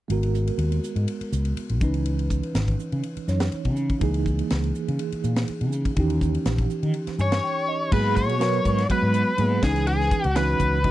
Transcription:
0.08 G#1 G#3 B3 F#4 A#4, ride
0.23 ride
0.34 hi-hat pedal
0.47 ride
0.58 D#2, ride
0.72 ride
0.83 hi-hat pedal
0.96 G#2, ride
1.08 ride
1.21 muted fretless electric bass stroke, ride
1.32 C#2, hi-hat pedal
1.45 ride
1.57 muted fretless electric bass stroke, ride
1.69 B1, ride
1.81 C#2 E3 C#4 D#4 B4, kick, hi-hat pedal
1.94 ride
2.06 ride
2.19 ride
2.30 kick, hi-hat pedal
2.43 ride
2.55 G#1, snare, ride
2.68 kick, ride
2.79 hi-hat pedal
2.92 C#3, ride
3.03 ride
3.17 muted fretless electric bass stroke, ride
3.27 F#2 E3 C#4 D#4 C#5, snare, hi-hat pedal
3.40 snare, ride
3.52 muted fretless electric bass stroke, ride
3.65 C#3, kick, ride
3.76 hi-hat pedal
3.90 kick, ride
3.99 C#2 E3 A#3 D#4 G#4, kick, ride
4.14 ride
4.26 kick, hi-hat pedal
4.39 ride
4.50 C#2, snare, ride
4.64 ride
4.75 hi-hat pedal
4.88 C#3, ride
4.99 ride
5.12 muted fretless electric bass stroke, ride
5.24 A#2, hi-hat pedal
5.36 snare, ride
5.48 muted fretless electric bass stroke, ride
5.61 C#3, ride
5.72 hi-hat pedal
5.85 kick, ride
5.96 D#2 E3 C#4 D#4 G4, kick, ride
6.10 ride
6.21 kick, hi-hat pedal
6.35 ride
6.46 A#1, snare, ride
6.58 kick, ride
6.70 hi-hat pedal
6.83 D#3, ride
6.94 ride
7.07 muted fretless electric bass stroke, snare, ride
7.18 G2 C#5 G#5 C#6, hi-hat pedal
7.32 snare, ride
7.44 G5
7.68 D#5
7.92 G#2 F#3 A#3 B3 G#4 B4, kick, crash
7.96 B5
8.17 C#5 C#6, kick, hi-hat pedal, ride
8.29 B2, ride
8.39 F#3 B3 A#4 B4, snare, ride
8.65 G#2, kick, hi-hat pedal, ride
8.78 snare, ride
8.89 F#3 G#3 B3 F#4 B4 B5, kick, ride
9.02 G#2
9.14 hi-hat pedal, ride
9.37 G#2 F#3 A#3 B3 G#4, ride
9.62 C#2 E3 C#4 D#4 G#4 B4 G#5, kick, snare, hi-hat pedal, ride
9.76 snare, ride
9.87 G#4 G#5, ride
10.00 snare
10.11 kick, hi-hat pedal, ride
10.24 C#2, ride
10.36 E3 C#4 D#4 F#4 B4 B5, snare, ride
10.60 C#2, kick, hi-hat pedal, ride
10.84 E3 C#4 D#4 F#4, kick, ride

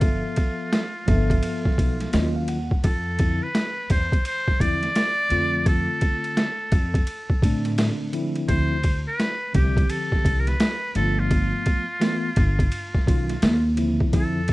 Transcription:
Already playing: G1 F3 B3 F4 A4 E5
0.01 kick, ride
0.36 kick, ride
0.73 snare, hi-hat pedal, ride
1.07 G1 F3 A#3 A4 E5, kick, ride
1.14 B3
1.30 kick, ride
1.43 ride
1.65 muted upright bass stroke, kick, snare
1.78 B1, kick, ride
2.00 snare, ride
2.13 D#2 D#3 F#3 C#4 F4 D#5, snare, hi-hat pedal, ride
2.36 F5
2.48 F#5, ride
2.71 kick
2.84 F2 A4, kick, ride
3.18 D3 F3 C4 E4, kick, ride
3.43 B4
3.55 snare, hi-hat pedal, ride
3.90 E2 C5, kick, ride
4.12 kick, ride
4.25 C5, ride
4.48 kick, snare
4.59 E2 D3 F3 C4 E4 D5, kick, ride
4.83 snare, ride
4.96 snare, hi-hat pedal, ride
5.30 F2 D3 A3 C4 F4, ride
5.66 A4, kick, ride
6.01 kick, ride
6.24 ride
6.37 snare, hi-hat pedal, ride
6.72 F2, kick, ride
6.94 kick, ride
7.07 ride
7.30 muted upright bass stroke, kick
7.42 A2 D3 A3 C4 D4, kick, ride
7.65 snare, ride
7.78 snare, hi-hat pedal, ride
8.12 D3 F3 C4 E4, ride
8.36 ride
8.48 D2 D3 F3 C4 E4 C5, kick, ride
8.84 kick, ride
9.08 B4
9.20 snare, hi-hat pedal, ride
9.53 C2 D3 F3 C4 G4, kick, ride
9.77 kick, ride
9.90 A4, ride
10.12 kick, snare
10.25 C2, kick, ride
10.40 A#4
10.47 B4, snare, ride
10.60 snare, hi-hat pedal, ride
10.95 G1 F3 A3 B3 F4 A4, ride
11.19 F4
11.31 kick, ride
11.66 kick, ride
12.00 E3 A3 B3 F4, snare, hi-hat pedal, ride
12.36 G1, kick, ride
12.59 kick, ride
12.72 ride
12.94 muted upright bass stroke, kick, snare
13.06 B1 D#3 F#3 C#4 F4, kick, ride
13.29 snare, ride
13.42 D#2, snare, hi-hat pedal, ride
13.77 D3 F3 C4 E4, ride
14.01 kick
14.12 F2 D3 F3 C4 E4 A4, kick, ride
14.48 kick, ride

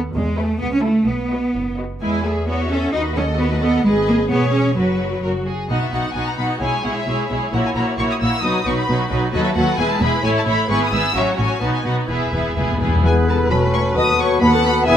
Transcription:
Already playing: A4 B4 F#5
0.15 E2 G#3
0.38 A3 G#4 B4 E5
0.61 C#2 B3
0.74 C#4
0.84 A3 E4 A4 E5
1.07 B1 B3
1.32 F#4 B4 D#5
1.55 F#1
1.77 F#4 B4 D#5
2.01 E2 G#3 E4 B4 G#5
2.24 A3 G#4 E5
2.47 B3 F#4 C#5 E5
2.70 C#4 A4 E5 F#5
2.93 D#2 D#4 F#4 B4 D#5
3.15 C#4 A4 D#5 F#5
3.38 B3 F#4 B4 D#5
3.51 A3
3.62 B3 A4 D#5 F#5
3.84 G#1 G#3 G#4 B4 D#5
4.08 A#3
4.30 E1 B3 G#4 C#5
4.53 C#4
4.76 F#1 F#3 F#4 B4 C#5
5.23 F#1 F#4 A#4 C#5
5.46 G#4
5.69 B1 B2 B3 D#4 F#4 D#5 F#5
5.83 E5
5.92 B1 B2 B3 D#4 F#4 F#5
6.14 B1 B2 B3 D#4 F#4 F#5 G#5
6.28 A#5
6.37 B1 B2 B3 D#4 F#4 F#5 B5
6.61 B1 B2 G#3 E4 G#4 C#5 G#5
6.84 B1 B2 G#3 E4 G#4 C#5 F#5
6.96 E5
7.07 B1 B2 G#3 E4 G#4 C#5
7.30 B1 B2 G#3 E4 G#4 C#5
7.52 A#1 A#2 A#3 E4 F#4 C#5 F#5
7.66 G#5
7.76 A#1 A#2 A#3 E4 F#4 C#5 A#5
7.98 A#1 A#2 A#3 E4 F#4 C#5 C#6
8.11 D#6
8.21 A#1 A#2 A#3 E4 F#4 C#5 E6
8.42 B1 B2 F#3 D#4 F#4 B4 D#6
8.65 B1 B2 F#3 D#4 F#4 B4 C#6
8.77 B5
8.88 B1 B2 F#3 D#4 F#4 B4
9.10 B1 B2 F#3 D#4 F#4 B4
9.32 D#2 F#3 F#4 A4 B4 D#5
9.44 E5
9.54 D#2 F#3 F#4 A4 B4 F#5
9.77 E1 E2 G#3 E4 G#4 B4 G#5
9.90 A5
10.01 E1 E2 G#3 E4 G#4 B4 B5
10.23 A1 A2 A3 E4 C#5 G#5
10.38 A5
10.46 A1 A2 A3 E4 C#5 B5
10.69 G#1 G#2 B3 E4 G#4 B4 C#6
10.84 D#6
10.92 G#1 G#2 B3 E4 G#4 B4 E6
11.15 A1 A2 F#3 C#4 F#4 C#5 E5
11.31 F#5
11.37 A1 A2 F#3 C#4 F#4 C#5 G#5
11.61 B1 B2 B3 D#4 F#4 B4 A5
11.75 G#5
11.84 B1 B2 B3 D#4 F#4 B4 F#5
12.09 E1 E2 B3 E4 G#4 B4 E5
12.17 E2
12.26 E2
12.33 E1 E2 B3 E4 G#4 B4
12.41 E2
12.49 E2
12.56 E1 C#2 E2 B3 E4 G#4 B4
12.64 E2
12.70 D#2 E2
12.81 E1 E2 B3 E4 G#4 B4
12.88 E2
12.96 E2
13.04 E1 E2 B3 E4 G#4 B4 G#5
13.27 B3 G#4 A4 A5
13.49 E1 E2 A3 C#4 F#4 A4 B4 B5
13.72 A3 F#4 C#5 C#6
13.96 D#2 B3 F#4 A4 D#5 D#6
14.19 B3 F#4 C#5 C#6
14.40 D#2 B3 F#4 A4 B4 F#5 B5
14.54 A4 A5
14.64 B3 F#4 B4 B5
14.86 E1 E2 B3 E4 G#4 E5 G#5

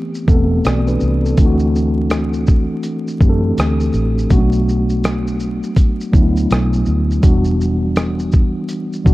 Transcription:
Already playing: E3 A3 B3 C4 G4
0.15 shaker
0.27 E1 E3 A3 B3 C4 A4, kick, shaker
0.65 B1 F#4 D5, cross-stick, closed hi-hat, shaker
0.87 D4 B4, shaker
1.00 C2, shaker
1.24 C4 A4, shaker
1.37 D2 E3 A3 C4 D4 F4, kick, closed hi-hat, shaker
1.46 F#4
1.59 shaker
1.76 shaker
2.10 cross-stick, closed hi-hat, shaker
2.33 shaker
2.47 kick, shaker
2.83 closed hi-hat, shaker
3.08 shaker
3.20 F#2 E3 A3 C4 D4 G4, kick, shaker
3.29 A4
3.58 D2, cross-stick, closed hi-hat, shaker
3.80 shaker
3.93 A1, shaker
4.18 shaker
4.30 B1 F#3 A3 B3 C#4 F#4, kick, closed hi-hat, shaker
4.38 D4
4.52 shaker
4.69 shaker
4.89 shaker
5.04 cross-stick, closed hi-hat, shaker
5.27 shaker
5.40 shaker
5.63 shaker
5.76 kick, closed hi-hat, shaker
6.01 shaker
6.12 D2 F#3 A3 B3 D4 E4, kick, shaker
6.37 shaker
6.51 B1, cross-stick, closed hi-hat, shaker
6.73 shaker
6.86 D2, shaker
7.11 shaker
7.21 E1 E3 G3 B3 D4 F#4, kick, closed hi-hat, shaker
7.45 shaker
7.61 shaker
7.96 cross-stick, closed hi-hat, shaker
8.19 shaker
8.32 kick, shaker
8.69 closed hi-hat, shaker
8.93 shaker
9.04 B1 E3 G3 B3 D4 F#4, kick, shaker

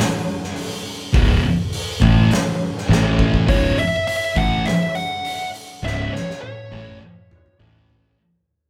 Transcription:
0.00 snare
0.44 snare
0.56 open hi-hat
1.13 C#1 C#2 G#2 C#3, kick, open hi-hat
1.42 muted distorted electric guitar stroke, muted fingered electric bass stroke
1.73 open hi-hat
2.00 A1 A2 E3 A3, kick
2.31 snare, open hi-hat
2.78 snare
2.88 A1 A2 E3 A3, snare
3.19 kick
3.34 kick
3.47 C#1 C#2 G#2 C#3 C#5, kick, open hi-hat
3.77 E5, muted distorted electric guitar stroke, muted fingered electric bass stroke, open hi-hat
4.07 E5, open hi-hat
4.35 A1 A2 E3 A3 F#5, kick, open hi-hat
4.66 E5, snare, open hi-hat
4.95 F#5, open hi-hat
5.25 open hi-hat
5.54 open hi-hat
5.82 C#1 C#2 G#2 C#3 E5
5.87 snare
6.12 C#5, muted distorted electric guitar stroke, muted fingered electric bass stroke, snare
6.30 snare
6.41 C#5, high tom
6.71 A1 A2 E3 A3, high tom
6.87 mid tom
7.02 mid tom
7.31 mid tom
7.46 mid tom
7.60 A1 A2 E3 A3, mid tom
7.90 floor tom
8.05 floor tom

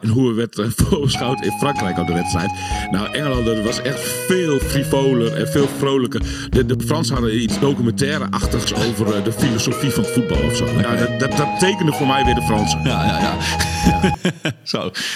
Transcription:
0.80 G#2, kick, closed hi-hat
1.15 G#5
1.44 closed hi-hat
1.75 F#2, cross-stick, closed hi-hat
1.79 F#5
2.13 G#5
2.40 closed hi-hat
2.71 G#2 F#5, kick, closed hi-hat
3.06 D#5
3.34 kick, closed hi-hat
3.67 B2 D#5, cross-stick, closed hi-hat
3.95 A#4
4.02 B4
4.30 closed hi-hat
4.62 D#3 C#5, kick, closed hi-hat
5.26 closed hi-hat
5.56 C#3, snare, closed hi-hat
6.21 kick, closed hi-hat
6.53 A#2, kick, closed hi-hat
7.16 kick, closed hi-hat
7.48 G2, snare, closed hi-hat
8.12 closed hi-hat
8.41 G#2 G#4 B4 D#5, kick, crash
8.73 G#4 B4 F#5, closed hi-hat
9.05 G#4 B4 D#5, closed hi-hat
9.10 snare
9.36 B2 G#4 B4 D#5, closed hi-hat
9.42 snare
9.70 G#4 A#4 B4 D#5, closed hi-hat
10.02 G#4 B4 D#5, closed hi-hat
10.33 A#2 G#4 B4 D#5, kick, closed hi-hat
10.65 G#4 B4 D#5, closed hi-hat
10.98 G#4 B4 D#5, closed hi-hat
11.29 G#2 G#4 B4 D#5 G#5, closed hi-hat
11.34 snare
11.61 G#4 B4 D#5 A#5, closed hi-hat
11.92 G#4 B4 D#5 G#5, closed hi-hat
11.96 snare
12.24 D#2 G#4 B4 D#5, kick, closed hi-hat
12.56 G#4 B4 D#5 G#5, closed hi-hat
12.88 G#4 B4 D#5, closed hi-hat
13.19 E2 G#4 B4 D#5 A#5, closed hi-hat
13.23 snare
13.51 G#4 B4 D#5 G#5, closed hi-hat
13.83 G#4 B4 D#5, kick, closed hi-hat

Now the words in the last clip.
En hoe er werd eh, voorbeschouwd in Frankrijk op de wedstrijd. Nou, Engeland dat was echt veel frivoler en veel vrolijker. De, de Fransen hadden iets documentaire-achtigs over eh, de filosofie van het voetbal of zo. Nou, dat, dat, dat tekende voor mij weer de Fransen. Ja, ja, ja. Zo,